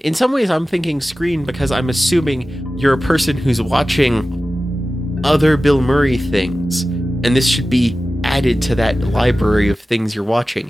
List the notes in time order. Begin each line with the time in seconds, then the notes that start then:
0.48 A#1 F2 A#2
1.34 G#3
1.65 C#4
2.65 C#4
4.73 F4
5.17 G#4
9.15 G4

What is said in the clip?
In some ways, I'm thinking screen because I'm assuming you're a person who's watching other Bill Murray things, and this should be added to that library of things you're watching.